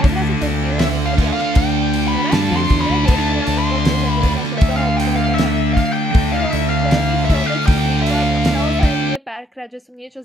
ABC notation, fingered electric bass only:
X:1
M:4/4
L:1/16
Q:1/4=79
K:Dm
V:1 name="Fingered electric bass" clef=bass
D,,2 D,,6 D,,4 G,, F,, E,, D,, | D,,2 D,,6 D,,8 | D,,2 D,,6 D,,8 |]